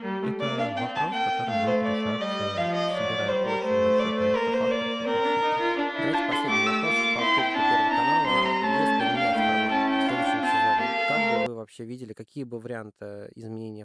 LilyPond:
<<
  \new Staff \with { instrumentName = "Violin" } { \time 4/4 \key g \minor \tempo 4 = 84 r1 | r1 | r8 a''16 c'''16 d'''16 e'''16 d'''8 c'''16 g''16 a''8 bes''8 c'''16 bes''16 | a''8 g''16 f''16 g''8 a''16 g''16 f''16 g''16 a''8 f''4 | }
  \new Staff \with { instrumentName = "Violin" } { \time 4/4 \key g \minor r8 d''16 f''16 g''16 a''16 g''8 f''16 c''16 d''8 ees''8 f''16 ees''16 | d''8 c''16 bes'16 c''8 d''16 c''16 bes'16 c''16 d''8 bes'4 | d'16 e'16 f'16 a'16 g'8 f'8 e'4 d'8 c'8 | cis'8 d'8 e'4 f'4 g'16 a'16 bes'16 c''16 | }
  \new Staff \with { instrumentName = "Viola" } { \time 4/4 \key g \minor g16 a16 bes16 d'16 c'8 bes8 a4 g8 f8 | fis8 g8 a4 bes4 c'16 d'16 ees'16 f'16 | d'4 a8 bes8 c'8 d'8 c'8 g8 | a8 bes8 a8 cis'8 d'8 c'8 bes8 a8 | }
>>